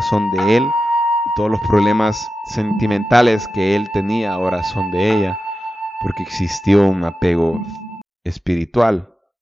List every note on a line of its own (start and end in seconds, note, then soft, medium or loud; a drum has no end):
0.00 0.33 A#5 medium
0.34 1.48 A#5 medium
0.34 taiko rim medium
1.48 2.05 A#5 medium
2.08 8.02 A5 medium
2.71 taiko high medium
5.10 taiko rim medium
7.53 taiko high soft